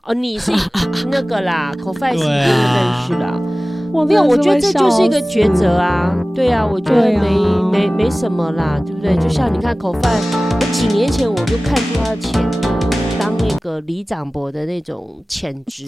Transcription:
0.80 tine electric piano F3 A#3 D4 A4
3.11 tine electric piano F3 A#3 D4 A4
4.85 tine electric piano D5
5.42 analog synth bass D#2, tine electric piano F3 A3 D4 G4
5.89 analog synth bass D2
6.00 analog synth bass F2
6.47 analog synth bass D#2
6.58 analog synth bass D#2
6.86 analog synth bass D#3
7.15 analog synth bass D#2
7.44 analog synth bass F2
7.72 tine electric piano F3 A3 D4 G4
8.02 analog synth bass D#2
8.59 analog synth bass D2
9.07 analog synth bass D#2
9.17 analog synth bass D#2
9.36 analog synth bass D2
9.46 analog synth bass D#2
9.65 analog synth bass D#2
9.93 analog synth bass D2
10.04 analog synth bass A#1, tine electric piano F3 A#3 D4 A4, kick, closed hi-hat, crash
10.22 closed hi-hat
10.32 analog synth bass A#2, tine electric piano F3 A#3 D4 A4, closed hi-hat
10.51 analog synth bass A#2, kick, closed hi-hat
10.61 analog synth bass A#1, snare, clap, closed hi-hat
10.80 analog synth bass A#1, closed hi-hat
10.90 closed hi-hat
11.08 analog synth bass A#1, kick, closed hi-hat
11.19 analog synth bass A#2, closed hi-hat
11.37 analog synth bass A#2, closed hi-hat
11.47 kick, snare, closed hi-hat
11.66 analog synth bass A#1, kick, closed hi-hat
11.76 analog synth bass C2, snare, clap, closed hi-hat
11.95 analog synth bass C2, kick, closed hi-hat
12.05 closed hi-hat
12.24 analog synth bass B1, closed hi-hat
12.34 analog synth bass A#1, tine electric piano F3 A#3 D4 A4, kick, closed hi-hat
12.53 closed hi-hat
12.63 analog synth bass A1, tine electric piano F3 A#3 D4 G4, closed hi-hat
12.81 kick, closed hi-hat
12.92 analog synth bass A#1, snare, clap, closed hi-hat
13.11 closed hi-hat
13.21 closed hi-hat
13.39 analog synth bass A#1, kick, closed hi-hat
13.49 analog synth bass D2, closed hi-hat

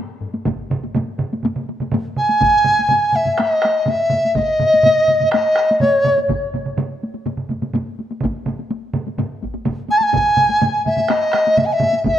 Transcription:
0.21 taiko low-mid
0.34 taiko high
0.45 taiko, taiko low-mid, taiko mid, taiko high
0.70 taiko low-mid, taiko mid
0.84 taiko high
0.95 taiko low-mid, taiko mid, taiko high
1.19 taiko low-mid, taiko mid
1.33 taiko high
1.43 taiko low-mid, taiko mid, taiko high
1.56 taiko low-mid, taiko mid
1.69 taiko high
1.80 taiko low-mid, taiko mid, taiko high
1.92 taiko low-mid, taiko mid, taiko high
2.16 dizi G#5, taiko low-mid, taiko mid
2.29 taiko high
2.41 taiko, taiko low-mid, taiko mid, taiko high
2.64 taiko low-mid, taiko mid, taiko high
2.79 taiko high
2.89 taiko low-mid, taiko mid, taiko high
3.13 dizi E5, taiko low-mid, taiko mid, taiko high
3.25 taiko low-mid, taiko mid, taiko high
3.38 dizi D#5, taiko rim, taiko high
3.62 taiko rim, taiko high
3.86 dizi E5, taiko low-mid, taiko mid, taiko high
4.10 taiko low-mid, taiko mid, taiko high
4.25 taiko high
4.34 dizi D#5, taiko, taiko low-mid, taiko mid, taiko high
4.60 taiko low-mid, taiko mid, taiko high
4.74 taiko high
4.83 taiko low-mid, taiko mid, taiko high
5.07 taiko low-mid, taiko mid, taiko high
5.20 taiko low-mid, taiko mid, taiko high
5.31 dizi D#5, taiko rim, taiko high
5.56 taiko rim
5.71 taiko high
5.80 dizi C#5, taiko low-mid, taiko mid, taiko high
6.04 taiko low-mid, taiko mid, taiko high
6.18 taiko high
6.28 taiko, taiko low-mid, taiko mid, taiko high
6.52 taiko low-mid, taiko mid, taiko high
6.65 taiko low-mid, taiko mid
6.77 taiko low-mid, taiko mid, taiko high
7.04 taiko high
7.14 taiko high
7.26 taiko low-mid, taiko mid, taiko high
7.37 taiko low-mid, taiko mid
7.49 taiko low-mid, taiko mid, taiko high
7.62 taiko low-mid, taiko mid, taiko high
7.74 taiko low-mid, taiko mid, taiko high
7.99 taiko high
8.11 taiko high
8.21 taiko, taiko low-mid, taiko mid, taiko high
8.45 taiko low-mid, taiko mid, taiko high
8.59 taiko high
8.71 taiko high
8.93 taiko low-mid, taiko mid, taiko high
9.07 taiko high
9.18 taiko low-mid, taiko mid, taiko high
9.43 taiko, taiko high
9.54 taiko high
9.65 taiko, taiko low-mid, taiko mid, taiko high
9.89 dizi G#5, taiko high
9.97 dizi A5, taiko high
10.03 dizi G#5
10.13 taiko, taiko low-mid, taiko mid, taiko high
10.37 taiko low-mid, taiko mid, taiko high
10.49 taiko high
10.61 taiko low-mid, taiko mid, taiko high
10.86 dizi E5, taiko low-mid, taiko mid, taiko high
10.97 taiko low-mid, taiko mid, taiko high
11.08 dizi D#5, taiko rim, taiko high
11.33 taiko rim, taiko high
11.47 taiko high
11.57 dizi E5, taiko low-mid, taiko mid, taiko high
11.65 dizi G#5
11.73 dizi E5
11.80 taiko low-mid, taiko mid, taiko high
11.93 taiko high
12.04 dizi D#5, taiko, taiko low-mid, taiko mid, taiko high

